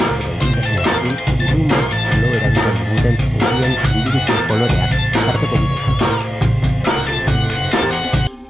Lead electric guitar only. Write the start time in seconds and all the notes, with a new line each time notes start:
0.41 C5
0.54 G5
0.65 A5
0.78 E5
0.88 A5
0.98 C6
1.10 G5
1.18 C6
1.40 A5
1.71 C6
1.92 A5
3.43 F#5
3.64 A5
3.86 F#5
4.08 F#5
4.28 A5
4.51 F#5
4.71 F#5
4.92 A5
5.15 F#5
5.36 C#5
6.85 F#5
7.07 A5
7.28 F#5
7.50 F#5
7.73 A5
7.91 F#5
8.14 F#5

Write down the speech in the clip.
eta iluntasunarekin urrumaz lo eragiten diguten horien inguruko koloreak tarteko direla.